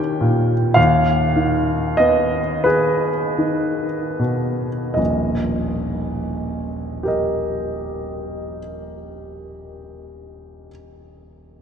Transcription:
0, 0, Header, 1, 2, 480
1, 0, Start_track
1, 0, Key_signature, -3, "major"
1, 0, Tempo, 1113173
1, 329, Tempo, 1221996
1, 809, Tempo, 1398601
1, 1289, Tempo, 1591512
1, 1769, Tempo, 1385681
1, 1770, Time_signature, 12, 3, 24, 8
1, 2729, Tempo, 1418440
1, 4037, End_track
2, 0, Start_track
2, 0, Title_t, "Grand piano"
2, 0, Program_c, 0, 0
2, 0, Control_c, 0, 64, 127
2, 0, Note_on_c, 0, 39, 45
2, 0, Note_on_c, 0, 51, 36
2, 0, Note_on_c, 0, 61, 37
2, 0, Note_on_c, 0, 67, 38
2, 0, Note_on_c, 0, 79, 63
2, 90, Note_on_c, 0, 46, 34
2, 232, Note_off_c, 0, 51, 0
2, 301, Note_off_c, 0, 39, 0
2, 321, Note_on_c, 0, 77, 64
2, 326, Note_off_c, 0, 79, 0
2, 330, Note_off_c, 0, 46, 0
2, 330, Note_on_c, 0, 39, 42
2, 339, Control_c, 0, 64, 0
2, 341, Note_off_c, 0, 61, 0
2, 342, Note_off_c, 0, 67, 0
2, 430, Control_c, 0, 64, 127
2, 564, Note_on_c, 0, 51, 31
2, 804, Note_on_c, 0, 75, 61
2, 806, Note_off_c, 0, 77, 0
2, 813, Note_on_c, 0, 59, 34
2, 948, Note_off_c, 0, 51, 0
2, 1033, Note_on_c, 0, 71, 50
2, 1038, Note_off_c, 0, 75, 0
2, 1040, Note_on_c, 0, 68, 33
2, 1189, Note_off_c, 0, 59, 0
2, 1289, Note_on_c, 0, 51, 30
2, 1433, Note_off_c, 0, 68, 0
2, 1531, Note_off_c, 0, 71, 0
2, 1533, Note_on_c, 0, 47, 25
2, 1681, Note_off_c, 0, 51, 0
2, 1758, Note_off_c, 0, 39, 0
2, 1758, Note_on_c, 0, 75, 32
2, 1767, Note_on_c, 0, 27, 29
2, 1767, Note_on_c, 0, 34, 28
2, 1770, Note_off_c, 0, 47, 0
2, 1781, Control_c, 0, 64, 0
2, 1893, Control_c, 0, 64, 127
2, 2482, Note_on_c, 0, 67, 24
2, 2489, Note_on_c, 0, 70, 24
2, 2492, Note_off_c, 0, 75, 0
2, 2497, Note_on_c, 0, 75, 23
2, 3015, Note_off_c, 0, 27, 0
2, 3015, Note_off_c, 0, 34, 0
2, 3714, Note_off_c, 0, 67, 0
2, 3721, Note_off_c, 0, 70, 0
2, 3729, Note_off_c, 0, 75, 0
2, 4037, End_track
0, 0, End_of_file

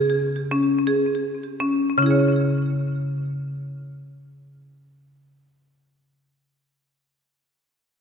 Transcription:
0, 0, Header, 1, 2, 480
1, 0, Start_track
1, 0, Key_signature, 4, "minor"
1, 0, Tempo, 700935
1, 837, Tempo, 757576
1, 1317, Time_signature, 4, 2, 24, 8
1, 1317, Tempo, 781250
1, 5018, End_track
2, 0, Start_track
2, 0, Title_t, "Marimba"
2, 0, Program_c, 0, 12
2, 0, Note_on_c, 0, 49, 61
2, 0, Note_on_c, 0, 68, 67
2, 351, Note_off_c, 0, 68, 0
2, 352, Note_on_c, 0, 61, 62
2, 591, Note_off_c, 0, 61, 0
2, 596, Note_on_c, 0, 68, 53
2, 1076, Note_off_c, 0, 68, 0
2, 1077, Note_on_c, 0, 61, 57
2, 1289, Note_off_c, 0, 49, 0
2, 1313, Note_off_c, 0, 61, 0
2, 1315, Note_on_c, 0, 49, 66
2, 1320, Note_on_c, 0, 61, 47
2, 1344, Note_on_c, 0, 64, 49
2, 1367, Note_on_c, 0, 68, 46
2, 1394, Note_on_c, 0, 73, 47
2, 4134, Note_off_c, 0, 49, 0
2, 4137, Note_off_c, 0, 61, 0
2, 4149, Note_off_c, 0, 64, 0
2, 4160, Note_off_c, 0, 68, 0
2, 4173, Note_off_c, 0, 73, 0
2, 5018, End_track
0, 0, End_of_file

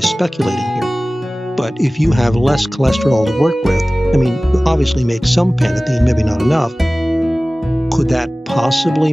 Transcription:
0, 0, Header, 1, 4, 480
1, 0, Start_track
1, 0, Key_signature, 4, "major"
1, 0, Tempo, 808625
1, 250, Time_signature, 2, 2, 24, 8
1, 1699, Tempo, 787402
1, 4099, Tempo, 832178
1, 5417, End_track
2, 0, Start_track
2, 0, Title_t, "Twelve-string acoustic guitar"
2, 0, Program_c, 0, 25
2, 22, Note_on_c, 0, 69, 85
2, 84, Note_off_c, 0, 69, 0
2, 245, Note_on_c, 0, 68, 90
2, 467, Note_off_c, 0, 68, 0
2, 485, Note_on_c, 0, 66, 68
2, 944, Note_off_c, 0, 66, 0
2, 1469, Note_on_c, 0, 68, 80
2, 1532, Note_off_c, 0, 68, 0
2, 1711, Note_on_c, 0, 73, 91
2, 1942, Note_off_c, 0, 73, 0
2, 1945, Note_on_c, 0, 71, 80
2, 2165, Note_off_c, 0, 71, 0
2, 2186, Note_on_c, 0, 70, 93
2, 2545, Note_off_c, 0, 70, 0
2, 2547, Note_on_c, 0, 66, 61
2, 2878, Note_off_c, 0, 66, 0
2, 3374, Note_on_c, 0, 63, 80
2, 3854, Note_on_c, 0, 66, 85
2, 3872, Note_off_c, 0, 63, 0
2, 4097, Note_on_c, 0, 64, 89
2, 4104, Note_off_c, 0, 66, 0
2, 4794, Note_off_c, 0, 64, 0
2, 5076, Note_on_c, 0, 61, 76
2, 5417, Note_off_c, 0, 61, 0
2, 5417, End_track
3, 0, Start_track
3, 0, Title_t, "Nylon-string guitar"
3, 0, Program_c, 1, 24
3, 0, Note_on_c, 1, 49, 60
3, 17, Note_on_c, 1, 52, 54
3, 225, Note_off_c, 1, 49, 0
3, 243, Note_off_c, 1, 52, 0
3, 245, Note_on_c, 1, 47, 57
3, 484, Note_on_c, 1, 63, 46
3, 718, Note_off_c, 1, 63, 0
3, 725, Note_on_c, 1, 54, 52
3, 961, Note_off_c, 1, 54, 0
3, 961, Note_on_c, 1, 63, 47
3, 1189, Note_off_c, 1, 47, 0
3, 1204, Note_off_c, 1, 63, 0
3, 1215, Note_on_c, 1, 56, 53
3, 1457, Note_on_c, 1, 63, 47
3, 1691, Note_off_c, 1, 63, 0
3, 1695, Note_off_c, 1, 56, 0
3, 1702, Note_on_c, 1, 56, 49
3, 1935, Note_off_c, 1, 56, 0
3, 1939, Note_on_c, 1, 63, 51
3, 2172, Note_off_c, 1, 63, 0
3, 2173, Note_on_c, 1, 54, 59
3, 2421, Note_on_c, 1, 61, 52
3, 2653, Note_off_c, 1, 61, 0
3, 2653, Note_on_c, 1, 64, 51
3, 2888, Note_off_c, 1, 64, 0
3, 2893, Note_on_c, 1, 61, 57
3, 3108, Note_off_c, 1, 54, 0
3, 3126, Note_off_c, 1, 61, 0
3, 3136, Note_on_c, 1, 59, 64
3, 3365, Note_off_c, 1, 59, 0
3, 3372, Note_on_c, 1, 59, 51
3, 3607, Note_off_c, 1, 59, 0
3, 3617, Note_on_c, 1, 59, 52
3, 3848, Note_off_c, 1, 59, 0
3, 3855, Note_on_c, 1, 59, 51
3, 4091, Note_off_c, 1, 59, 0
3, 4100, Note_on_c, 1, 52, 56
3, 4342, Note_on_c, 1, 59, 47
3, 4569, Note_off_c, 1, 52, 0
3, 4571, Note_off_c, 1, 59, 0
3, 4576, Note_on_c, 1, 52, 50
3, 4812, Note_off_c, 1, 52, 0
3, 4820, Note_on_c, 1, 59, 48
3, 5055, Note_off_c, 1, 59, 0
3, 5059, Note_on_c, 1, 49, 50
3, 5296, Note_on_c, 1, 61, 43
3, 5303, Note_on_c, 1, 63, 41
3, 5303, Note_on_c, 1, 64, 50
3, 5417, Note_off_c, 1, 49, 0
3, 5417, Note_off_c, 1, 61, 0
3, 5417, Note_off_c, 1, 63, 0
3, 5417, Note_off_c, 1, 64, 0
3, 5417, End_track
4, 0, Start_track
4, 0, Title_t, "Upright bass"
4, 0, Program_c, 2, 32
4, 1210, Note_on_c, 2, 32, 85
4, 1527, Note_off_c, 2, 32, 0
4, 1693, Note_on_c, 2, 39, 85
4, 2008, Note_off_c, 2, 39, 0
4, 2180, Note_on_c, 2, 30, 88
4, 2491, Note_off_c, 2, 30, 0
4, 2653, Note_on_c, 2, 37, 95
4, 2965, Note_off_c, 2, 37, 0
4, 3139, Note_on_c, 2, 35, 93
4, 3450, Note_off_c, 2, 35, 0
4, 3611, Note_on_c, 2, 39, 89
4, 3927, Note_off_c, 2, 39, 0
4, 4098, Note_on_c, 2, 40, 88
4, 4406, Note_off_c, 2, 40, 0
4, 4574, Note_on_c, 2, 35, 75
4, 4891, Note_off_c, 2, 35, 0
4, 5417, End_track
0, 0, End_of_file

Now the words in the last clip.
speculating here. But if you have less cholesterol to work with, I mean, you obviously make some pantethine, maybe not enough. Could that possibly